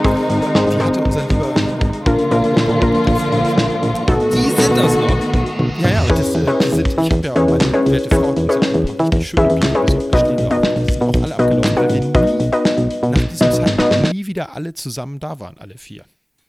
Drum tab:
CC |----------------|----------------|----------------|x---------------|
HH |xxxx-xxxxxxx-xxx|xxxx-xxxxxxx-xxx|xxxx-xxxxxxx----|-xxx-xxxxxxx-xxx|
CP |----------------|----------------|----------------|------------x---|
SD |----o-------o---|----o-------o---|----o-----------|----o-------o---|
T1 |----------------|----------------|------------o---|----------------|
T2 |----------------|----------------|--------------o-|----------------|
FT |----------------|----------------|---------------o|----------------|
BD |o-------o-o---o-|o-----o-o-------|o-------o-o-----|o-----o-o-------|

CC |----------------|----------------|----------------|
HH |xxxx-xxxxxxx-xxx|xxxx-xxxxxxx-xxx|xxxx-xxx--------|
CP |------------x---|------------x---|----------------|
SD |----o-------o---|----o-------o---|----o---o-o-oooo|
T1 |----------------|----------------|----------------|
T2 |----------------|----------------|----------------|
FT |----------------|----------------|----------------|
BD |o-------o-o---o-|o-----o-o-------|o-------o-------|